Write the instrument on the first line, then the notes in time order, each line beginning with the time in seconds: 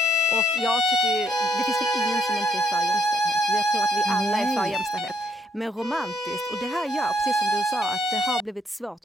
violin
Already playing: E5
0.57 F#5
1.28 B4 G#5
4.74 A5
4.85 G#5
4.98 F#5
5.08 G#5
5.79 B4
6.88 G#5
7.82 F#5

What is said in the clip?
Och jag tycker ju, det finns väl ingen som inte är för jämställdhet. Jag tror att vi alla är för Nej. jämställdhet. Men romantiskt, och det här gör, precis som du sa, att det har blivit svårt